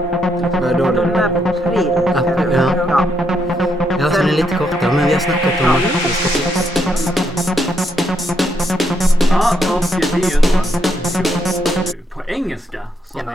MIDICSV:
0, 0, Header, 1, 5, 480
1, 0, Start_track
1, 0, Tempo, 408163
1, 1709, Time_signature, 4, 2, 24, 8
1, 14034, End_track
2, 0, Start_track
2, 0, Title_t, "Acid bass"
2, 0, Program_c, 0, 38
2, 149, Note_on_c, 0, 53, 74
2, 194, Note_off_c, 0, 53, 0
2, 269, Note_on_c, 0, 54, 102
2, 336, Note_off_c, 0, 54, 0
2, 509, Note_on_c, 0, 53, 79
2, 554, Note_off_c, 0, 53, 0
2, 629, Note_on_c, 0, 54, 98
2, 696, Note_off_c, 0, 54, 0
2, 869, Note_on_c, 0, 53, 73
2, 914, Note_off_c, 0, 53, 0
2, 989, Note_on_c, 0, 54, 105
2, 1056, Note_off_c, 0, 54, 0
2, 1228, Note_on_c, 0, 53, 87
2, 1273, Note_off_c, 0, 53, 0
2, 1349, Note_on_c, 0, 54, 97
2, 1416, Note_off_c, 0, 54, 0
2, 1588, Note_on_c, 0, 53, 79
2, 1634, Note_off_c, 0, 53, 0
2, 1709, Note_on_c, 0, 54, 96
2, 1776, Note_off_c, 0, 54, 0
2, 1949, Note_on_c, 0, 53, 79
2, 1994, Note_off_c, 0, 53, 0
2, 2068, Note_on_c, 0, 54, 101
2, 2136, Note_off_c, 0, 54, 0
2, 2308, Note_on_c, 0, 53, 75
2, 2354, Note_off_c, 0, 53, 0
2, 2429, Note_on_c, 0, 54, 104
2, 2496, Note_off_c, 0, 54, 0
2, 2668, Note_on_c, 0, 53, 81
2, 2714, Note_off_c, 0, 53, 0
2, 2789, Note_on_c, 0, 54, 104
2, 2856, Note_off_c, 0, 54, 0
2, 3029, Note_on_c, 0, 53, 72
2, 3074, Note_off_c, 0, 53, 0
2, 3149, Note_on_c, 0, 54, 106
2, 3216, Note_off_c, 0, 54, 0
2, 3389, Note_on_c, 0, 53, 73
2, 3434, Note_off_c, 0, 53, 0
2, 3509, Note_on_c, 0, 54, 106
2, 3576, Note_off_c, 0, 54, 0
2, 3749, Note_on_c, 0, 53, 74
2, 3794, Note_off_c, 0, 53, 0
2, 3869, Note_on_c, 0, 54, 109
2, 3936, Note_off_c, 0, 54, 0
2, 4109, Note_on_c, 0, 53, 84
2, 4154, Note_off_c, 0, 53, 0
2, 4229, Note_on_c, 0, 54, 98
2, 4296, Note_off_c, 0, 54, 0
2, 4469, Note_on_c, 0, 53, 80
2, 4514, Note_off_c, 0, 53, 0
2, 4589, Note_on_c, 0, 54, 99
2, 4656, Note_off_c, 0, 54, 0
2, 4829, Note_on_c, 0, 53, 77
2, 4874, Note_off_c, 0, 53, 0
2, 4949, Note_on_c, 0, 54, 93
2, 5016, Note_off_c, 0, 54, 0
2, 5189, Note_on_c, 0, 53, 76
2, 5234, Note_off_c, 0, 53, 0
2, 5309, Note_on_c, 0, 54, 101
2, 5376, Note_off_c, 0, 54, 0
2, 5549, Note_on_c, 0, 53, 81
2, 5594, Note_off_c, 0, 53, 0
2, 5669, Note_on_c, 0, 54, 98
2, 5737, Note_off_c, 0, 54, 0
2, 5909, Note_on_c, 0, 53, 78
2, 5954, Note_off_c, 0, 53, 0
2, 6029, Note_on_c, 0, 54, 102
2, 6097, Note_off_c, 0, 54, 0
2, 6270, Note_on_c, 0, 53, 78
2, 6314, Note_off_c, 0, 53, 0
2, 6389, Note_on_c, 0, 54, 103
2, 6457, Note_off_c, 0, 54, 0
2, 6630, Note_on_c, 0, 53, 73
2, 6674, Note_off_c, 0, 53, 0
2, 6749, Note_on_c, 0, 65, 77
2, 6776, Note_off_c, 0, 65, 0
2, 6870, Note_on_c, 0, 53, 75
2, 6914, Note_off_c, 0, 53, 0
2, 6989, Note_on_c, 0, 53, 98
2, 7034, Note_off_c, 0, 53, 0
2, 7109, Note_on_c, 0, 65, 74
2, 7136, Note_off_c, 0, 65, 0
2, 7349, Note_on_c, 0, 53, 105
2, 7376, Note_off_c, 0, 53, 0
2, 7589, Note_on_c, 0, 53, 75
2, 7634, Note_off_c, 0, 53, 0
2, 7709, Note_on_c, 0, 54, 107
2, 7777, Note_off_c, 0, 54, 0
2, 7949, Note_on_c, 0, 53, 85
2, 7994, Note_off_c, 0, 53, 0
2, 8069, Note_on_c, 0, 54, 97
2, 8136, Note_off_c, 0, 54, 0
2, 8309, Note_on_c, 0, 53, 75
2, 8354, Note_off_c, 0, 53, 0
2, 8429, Note_on_c, 0, 54, 97
2, 8496, Note_off_c, 0, 54, 0
2, 8669, Note_on_c, 0, 53, 78
2, 8714, Note_off_c, 0, 53, 0
2, 8789, Note_on_c, 0, 54, 98
2, 8856, Note_off_c, 0, 54, 0
2, 9029, Note_on_c, 0, 53, 71
2, 9074, Note_off_c, 0, 53, 0
2, 9149, Note_on_c, 0, 54, 99
2, 9217, Note_off_c, 0, 54, 0
2, 9389, Note_on_c, 0, 53, 79
2, 9434, Note_off_c, 0, 53, 0
2, 9509, Note_on_c, 0, 54, 94
2, 9576, Note_off_c, 0, 54, 0
2, 9749, Note_on_c, 0, 53, 75
2, 9794, Note_off_c, 0, 53, 0
2, 9869, Note_on_c, 0, 54, 106
2, 9936, Note_off_c, 0, 54, 0
2, 10109, Note_on_c, 0, 53, 78
2, 10154, Note_off_c, 0, 53, 0
2, 10229, Note_on_c, 0, 54, 99
2, 10296, Note_off_c, 0, 54, 0
2, 10468, Note_on_c, 0, 53, 73
2, 10514, Note_off_c, 0, 53, 0
2, 10588, Note_on_c, 0, 54, 107
2, 10656, Note_off_c, 0, 54, 0
2, 10829, Note_on_c, 0, 53, 83
2, 10874, Note_off_c, 0, 53, 0
2, 10949, Note_on_c, 0, 54, 99
2, 11016, Note_off_c, 0, 54, 0
2, 11188, Note_on_c, 0, 53, 80
2, 11234, Note_off_c, 0, 53, 0
2, 11309, Note_on_c, 0, 54, 98
2, 11376, Note_off_c, 0, 54, 0
2, 11549, Note_on_c, 0, 53, 81
2, 11594, Note_off_c, 0, 53, 0
2, 11669, Note_on_c, 0, 54, 101
2, 11736, Note_off_c, 0, 54, 0
2, 11908, Note_on_c, 0, 53, 78
2, 11954, Note_off_c, 0, 53, 0
2, 12028, Note_on_c, 0, 54, 108
2, 12096, Note_off_c, 0, 54, 0
2, 12269, Note_on_c, 0, 53, 81
2, 12314, Note_off_c, 0, 53, 0
2, 12389, Note_on_c, 0, 54, 104
2, 12456, Note_off_c, 0, 54, 0
2, 12629, Note_on_c, 0, 53, 73
2, 12674, Note_off_c, 0, 53, 0
2, 12749, Note_on_c, 0, 54, 104
2, 12816, Note_off_c, 0, 54, 0
2, 12989, Note_on_c, 0, 53, 75
2, 13034, Note_off_c, 0, 53, 0
2, 13109, Note_on_c, 0, 54, 100
2, 13176, Note_off_c, 0, 54, 0
2, 13349, Note_on_c, 0, 53, 76
2, 13394, Note_off_c, 0, 53, 0
2, 13469, Note_on_c, 0, 54, 105
2, 13536, Note_off_c, 0, 54, 0
2, 13709, Note_on_c, 0, 53, 83
2, 13754, Note_off_c, 0, 53, 0
2, 13829, Note_on_c, 0, 54, 97
2, 13896, Note_off_c, 0, 54, 0
2, 14034, End_track
3, 0, Start_track
3, 0, Title_t, "Synth texture"
3, 0, Program_c, 1, 99
3, 0, Note_on_c, 1, 53, 73
3, 7455, Note_off_c, 1, 53, 0
3, 7469, Note_on_c, 1, 53, 76
3, 14034, Note_off_c, 1, 53, 0
3, 14034, End_track
4, 0, Start_track
4, 0, Title_t, "Riser"
4, 0, Program_c, 2, 103
4, 3629, Note_on_c, 2, 60, 77
4, 7469, Note_off_c, 2, 60, 0
4, 14034, End_track
5, 0, Start_track
5, 0, Title_t, "Drums"
5, 7469, Note_on_c, 9, 38, 46
5, 7469, Note_on_c, 9, 42, 68
5, 7586, Note_off_c, 9, 38, 0
5, 7586, Note_off_c, 9, 42, 0
5, 7709, Note_on_c, 9, 46, 106
5, 7826, Note_off_c, 9, 46, 0
5, 7829, Note_on_c, 9, 42, 66
5, 7946, Note_off_c, 9, 42, 0
5, 7949, Note_on_c, 9, 38, 48
5, 7949, Note_on_c, 9, 42, 69
5, 8066, Note_off_c, 9, 38, 0
5, 8066, Note_off_c, 9, 42, 0
5, 8189, Note_on_c, 9, 46, 99
5, 8306, Note_off_c, 9, 46, 0
5, 8309, Note_on_c, 9, 42, 66
5, 8426, Note_off_c, 9, 42, 0
5, 8429, Note_on_c, 9, 38, 49
5, 8429, Note_on_c, 9, 42, 69
5, 8546, Note_off_c, 9, 38, 0
5, 8546, Note_off_c, 9, 42, 0
5, 8669, Note_on_c, 9, 46, 109
5, 8786, Note_off_c, 9, 46, 0
5, 8789, Note_on_c, 9, 42, 65
5, 8906, Note_off_c, 9, 42, 0
5, 8909, Note_on_c, 9, 38, 52
5, 8909, Note_on_c, 9, 42, 71
5, 9026, Note_off_c, 9, 38, 0
5, 9026, Note_off_c, 9, 42, 0
5, 9148, Note_on_c, 9, 46, 100
5, 9266, Note_off_c, 9, 46, 0
5, 9269, Note_on_c, 9, 42, 69
5, 9386, Note_off_c, 9, 42, 0
5, 9388, Note_on_c, 9, 38, 52
5, 9388, Note_on_c, 9, 42, 65
5, 9506, Note_off_c, 9, 38, 0
5, 9506, Note_off_c, 9, 42, 0
5, 9628, Note_on_c, 9, 46, 103
5, 9746, Note_off_c, 9, 46, 0
5, 9749, Note_on_c, 9, 42, 64
5, 9866, Note_off_c, 9, 42, 0
5, 9869, Note_on_c, 9, 38, 56
5, 9869, Note_on_c, 9, 42, 65
5, 9986, Note_off_c, 9, 38, 0
5, 9986, Note_off_c, 9, 42, 0
5, 10108, Note_on_c, 9, 46, 106
5, 10226, Note_off_c, 9, 46, 0
5, 10229, Note_on_c, 9, 42, 63
5, 10346, Note_off_c, 9, 42, 0
5, 10349, Note_on_c, 9, 38, 56
5, 10349, Note_on_c, 9, 42, 69
5, 10466, Note_off_c, 9, 38, 0
5, 10466, Note_off_c, 9, 42, 0
5, 10588, Note_on_c, 9, 46, 115
5, 10706, Note_off_c, 9, 46, 0
5, 10709, Note_on_c, 9, 42, 68
5, 10826, Note_off_c, 9, 42, 0
5, 10828, Note_on_c, 9, 38, 56
5, 10828, Note_on_c, 9, 42, 68
5, 10946, Note_off_c, 9, 38, 0
5, 10946, Note_off_c, 9, 42, 0
5, 11068, Note_on_c, 9, 46, 106
5, 11186, Note_off_c, 9, 46, 0
5, 11188, Note_on_c, 9, 42, 66
5, 11306, Note_off_c, 9, 42, 0
5, 11308, Note_on_c, 9, 38, 56
5, 11308, Note_on_c, 9, 42, 65
5, 11426, Note_off_c, 9, 38, 0
5, 11426, Note_off_c, 9, 42, 0
5, 11548, Note_on_c, 9, 46, 106
5, 11666, Note_off_c, 9, 46, 0
5, 11669, Note_on_c, 9, 42, 64
5, 11786, Note_off_c, 9, 42, 0
5, 11789, Note_on_c, 9, 38, 61
5, 11789, Note_on_c, 9, 42, 63
5, 11906, Note_off_c, 9, 38, 0
5, 11906, Note_off_c, 9, 42, 0
5, 12029, Note_on_c, 9, 46, 111
5, 12146, Note_off_c, 9, 46, 0
5, 12149, Note_on_c, 9, 42, 65
5, 12266, Note_off_c, 9, 42, 0
5, 12269, Note_on_c, 9, 38, 63
5, 12269, Note_on_c, 9, 42, 68
5, 12386, Note_off_c, 9, 38, 0
5, 12386, Note_off_c, 9, 42, 0
5, 12509, Note_on_c, 9, 46, 107
5, 12626, Note_off_c, 9, 46, 0
5, 12629, Note_on_c, 9, 42, 62
5, 12746, Note_off_c, 9, 42, 0
5, 12749, Note_on_c, 9, 38, 61
5, 12749, Note_on_c, 9, 42, 67
5, 12866, Note_off_c, 9, 38, 0
5, 12866, Note_off_c, 9, 42, 0
5, 12989, Note_on_c, 9, 46, 111
5, 13106, Note_off_c, 9, 46, 0
5, 13109, Note_on_c, 9, 42, 65
5, 13226, Note_off_c, 9, 42, 0
5, 13229, Note_on_c, 9, 38, 63
5, 13229, Note_on_c, 9, 42, 61
5, 13346, Note_off_c, 9, 38, 0
5, 13346, Note_off_c, 9, 42, 0
5, 13469, Note_on_c, 9, 46, 113
5, 13586, Note_off_c, 9, 46, 0
5, 13588, Note_on_c, 9, 42, 64
5, 13706, Note_off_c, 9, 42, 0
5, 13709, Note_on_c, 9, 38, 65
5, 13709, Note_on_c, 9, 42, 63
5, 13826, Note_off_c, 9, 38, 0
5, 13826, Note_off_c, 9, 42, 0
5, 13949, Note_on_c, 9, 46, 110
5, 14034, Note_off_c, 9, 46, 0
5, 14034, End_track
0, 0, End_of_file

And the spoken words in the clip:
Lite Vad är då? De är april. April, är det ja. ja. Ja, så Sen- den är lite kortare. Men vi har snackat om att vi ska fortsätta. Ja. Ja. Ja, och det är ju ändå en, en grupp eh, på engelska som Ja.